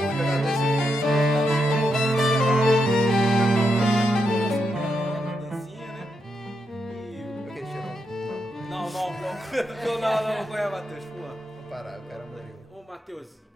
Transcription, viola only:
0.34 0.79 A3 medium
0.80 1.02 A3 medium
1.03 1.24 A3 medium
1.25 1.70 A3 medium
1.71 1.93 A3 loud
1.93 2.36 A3 loud
2.41 2.85 A3 loud
2.86 3.80 G3 loud
3.78 4.27 G#3 loud
4.26 4.77 G3 medium
4.75 5.20 F3 medium
5.25 5.33 F3 medium
5.51 5.59 E3 medium
5.99 6.07 F3 soft
6.46 6.53 G3 soft
6.90 6.97 G3 soft
7.35 7.43 G3 soft
7.83 7.90 F#3 soft
8.29 8.37 F#3 soft
8.78 8.86 G3 soft
9.31 9.39 G3 soft
9.58 12.43 A3 soft

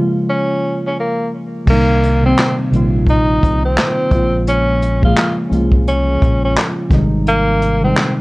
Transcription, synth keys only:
0.00 1.69 C#3 medium
0.00 1.69 F3 medium
0.00 1.69 G#3 medium
0.00 1.69 A#3 medium
0.00 1.69 F4 medium
1.65 1.99 C3 medium
1.65 2.00 D#3 medium
1.65 2.01 G3 medium
1.70 2.01 A#3 medium
1.70 2.02 D#4 loud
2.22 2.54 C3 medium
2.22 2.55 D#3 medium
2.22 2.55 G3 medium
2.22 2.56 A#3 medium
2.26 2.57 C4 medium
2.70 3.61 C3 medium
2.70 3.61 D#3 medium
2.70 3.62 G3 medium
2.70 3.62 A#3 medium
2.76 3.63 F4 medium
4.10 4.81 C#3 medium
4.10 4.81 F3 medium
4.10 4.82 G#3 medium
4.10 4.82 A#3 medium
4.15 4.83 F4 medium
5.01 5.34 C#3 medium
5.01 5.34 F3 medium
5.01 5.35 G#3 medium
5.01 5.35 A#3 medium
5.06 5.36 G#4 medium
5.49 6.40 F3 medium
5.49 6.41 G#3 medium
5.49 6.42 A#3 medium
5.49 6.40 C#4 medium
5.54 6.42 F4 medium
6.89 7.59 C3 medium
6.89 7.60 D#3 medium
6.89 7.61 G3 medium
6.89 7.61 G#3 medium
6.94 7.62 D#4 loud
7.81 8.13 C3 medium
7.81 8.13 D#3 medium
7.81 8.14 G3 medium
7.81 8.15 G#3 medium
7.86 8.15 D#4 medium

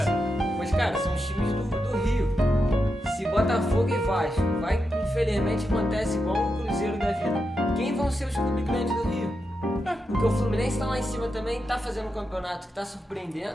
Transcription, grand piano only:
0.06 0.98 G3 medium
0.06 0.98 C4 medium
0.06 0.98 D#4 medium
0.06 0.98 F4 medium
0.06 0.37 F5 loud
0.40 0.74 G5 loud
0.73 0.78 D#5 medium
0.95 1.56 C#5 loud
1.38 1.57 G#3 soft
1.38 1.58 B3 soft
1.38 1.58 D4 medium
1.38 1.58 F4 medium
1.72 1.91 C#5 medium
1.93 2.40 A#4 medium
2.38 2.88 G#3 medium
2.38 2.88 A#3 medium
2.38 2.88 C#4 medium
2.38 2.88 F4 medium
2.38 2.69 D#5 medium
2.72 3.06 C#5 medium
3.06 3.11 F5 medium
3.25 3.72 D#5 medium
3.37 3.87 G3 medium
3.37 3.87 A#3 medium
3.37 3.87 C#4 medium
3.37 3.88 F4 medium
3.71 3.76 C#5 medium
3.91 4.66 A#4 loud
4.37 4.56 G3 medium
4.37 4.56 A#3 medium
4.37 4.56 C4 medium
4.37 4.56 D#4 medium
4.70 4.75 A#4 medium
4.92 5.66 D#5 medium
5.36 5.55 G3 medium
5.36 5.56 A#3 medium
5.36 5.56 C4 medium
5.36 5.56 D#4 medium
5.71 5.89 G3 medium
5.71 5.89 A#3 medium
5.71 5.89 C4 medium
5.71 5.90 D#4 medium
6.04 6.53 F3 medium
6.04 6.53 G#3 medium
6.04 6.54 C4 medium
6.04 6.54 D#4 medium
6.35 6.66 G#5 loud
6.68 6.89 G3 medium
6.68 6.89 A#3 medium
6.68 6.89 C#4 medium
6.68 6.89 F4 medium
6.68 7.00 G5 medium
7.00 7.23 F5 medium
7.21 7.35 G3 medium
7.21 7.35 A#3 medium
7.21 7.35 C4 medium
7.21 7.35 D#4 medium
7.21 7.34 D#5 medium
7.35 7.57 G5 medium
7.57 8.00 G3 medium
7.57 8.00 A#3 medium
7.57 8.00 C#4 medium
7.57 8.00 F4 medium
7.57 7.88 F5 medium
8.35 8.55 G#3 medium
8.35 8.56 C4 medium
8.35 8.56 D#4 medium
8.35 8.56 F4 medium
8.35 8.67 G#5 medium
8.69 8.89 G3 medium
8.69 8.89 A#3 medium
8.69 8.89 C#4 medium
8.69 8.89 F4 medium
8.69 8.74 G5 medium
8.90 9.71 A#5 loud
9.05 9.24 G3 medium
9.05 9.24 A#3 medium
9.05 9.25 C4 medium
9.05 9.25 D#4 medium
9.62 9.75 G3 medium
9.62 9.75 A#3 medium
9.62 9.75 C#4 medium
9.62 9.75 G4 medium
10.09 12.43 G#2 medium
10.09 12.43 G3 medium
10.15 12.43 A#3 medium
10.15 12.43 C6 medium
10.21 12.43 C4 medium
10.55 12.43 D#4 soft
10.62 12.43 G4 soft
10.70 12.43 A#4 soft
10.80 12.43 D#5 soft
10.89 12.43 G5 soft
11.00 12.43 A#5 soft
11.12 12.43 D#6 soft

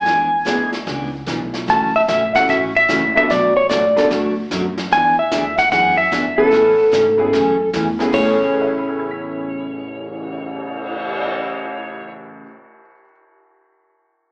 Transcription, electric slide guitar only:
0.00 0.69 G#5 medium
1.70 1.94 A5 loud
1.96 2.01 E5 medium
2.09 2.33 E5 loud
2.36 2.48 F#5 medium
2.50 2.57 E5 loud
2.76 3.16 E5 medium
3.17 3.29 E5 medium
3.31 3.56 D5 medium
3.57 3.69 C#5 medium
3.70 4.07 D5 medium
4.93 5.16 G#5 loud
5.19 5.56 E5 loud
5.59 5.71 F#5 medium
5.72 5.96 F#5 loud
5.97 6.35 E5 loud
6.38 7.69 A4 medium
8.14 12.12 C#5 medium

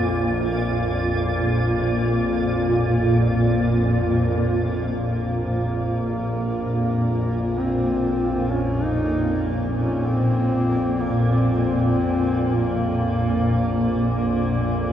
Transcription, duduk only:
5.08 7.61 A#3 medium
7.59 8.53 C4 medium
8.51 8.85 C#4 medium
8.83 9.50 D#4 medium
9.77 10.08 C#4 medium
10.07 11.02 C4 medium
11.00 11.34 A#3 medium
11.32 12.54 C4 medium
12.55 14.34 A#3 medium

